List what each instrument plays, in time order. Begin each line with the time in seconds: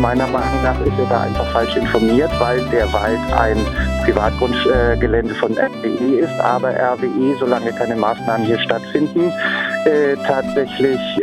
Already playing: upright bass B1, harp B2 A3 B3 D4 E4 G4, bouzouki B3, fiddle B4
0.15 bouzouki A3, harp B3 E4 G4, fiddle A4
0.27 bouzouki F#3, fiddle F#4
0.37 upright bass C2, harp C3, bouzouki G3, fiddle G4
0.62 bouzouki E3, harp C4 E4 G4, fiddle E4
0.72 bouzouki F#3, fiddle F#4 G4
0.76 fiddle F#4
0.85 upright bass G2, harp G3, bouzouki G3, fiddle G4
1.11 harp C4 E4 G4
1.34 upright bass D2, harp D3, bouzouki D4, fiddle D5
1.58 harp A3 D4 F#4, bouzouki D4, fiddle D5 E5
1.72 fiddle E5
1.81 upright bass A1, harp A3, bouzouki F#4, fiddle F#5
2.08 harp A3 D4, bouzouki E4, fiddle E5
2.12 harp F#4
2.30 upright bass D2, harp D3, bouzouki D4, fiddle D5
2.54 harp B3, bouzouki D4, fiddle D5
2.58 harp D4 G4
2.67 bouzouki E4, fiddle E5
2.78 upright bass D2, harp D3, bouzouki F#4, fiddle F#5
3.05 harp B3 D4 G4, bouzouki E4, fiddle E5
3.26 upright bass C2, bouzouki C4, fiddle C5
3.31 harp C3
3.54 harp C4 E4 G4, bouzouki C4, fiddle C5
3.64 bouzouki D4, fiddle D5
3.75 upright bass C2, harp G3, bouzouki E4, fiddle E5
4.01 harp C4 E4 G4, bouzouki D4, fiddle D5
4.13 bouzouki C4, fiddle C5
4.23 upright bass D2, harp D3, bouzouki D4, fiddle D5
4.27 fiddle D5
4.50 harp B3 D4 F#4
4.73 upright bass A1, harp A3
5.00 harp B3 D4 F#4
5.23 harp D3, fiddle A4
5.49 harp A3 D4 F#4, fiddle C5
5.61 fiddle B4
5.73 harp A2, fiddle D5
5.98 harp A3 D4 F#4, fiddle C5
6.08 fiddle D5
6.20 harp C3, fiddle E5
6.48 harp G3 C4 E4, fiddle C5
6.59 fiddle B4
6.71 harp G2, fiddle A4
6.98 harp G3 C4 E4, fiddle G4
7.19 harp G2, fiddle B4
7.46 harp G3 B3 D4, fiddle D5
7.56 fiddle C5
7.68 harp D2, fiddle E5
7.95 harp G3 B3 D4, fiddle D5
8.08 fiddle F#5
8.18 harp C3, fiddle G5
8.45 harp G3 C4 E4, fiddle E5
8.55 fiddle D5
8.66 harp G2, fiddle C5
8.93 harp G3 C4 E4, fiddle C5
9.05 fiddle C5
9.17 harp G2, fiddle E5
9.42 harp G3 C4 E4, fiddle D5
9.55 fiddle E5
9.66 harp G2, fiddle E5
9.91 harp G3 C4, fiddle C5
9.96 harp E4
10.04 fiddle D5
10.16 harp G2, fiddle E5
10.42 harp G3 B3 E4, fiddle E5
10.46 fiddle E5
10.56 fiddle D5
10.65 harp D2, fiddle F#5
10.92 harp G3 B3 E4, fiddle E5
11.16 harp C3, fiddle B4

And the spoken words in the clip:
meiner Meinung nach ist er da einfach falsch informiert, weil der Wald ein Privatgrundgelände von RWE ist, aber RWE, solange keine Maßnahmen hier stattfinden, äh, tatsächlich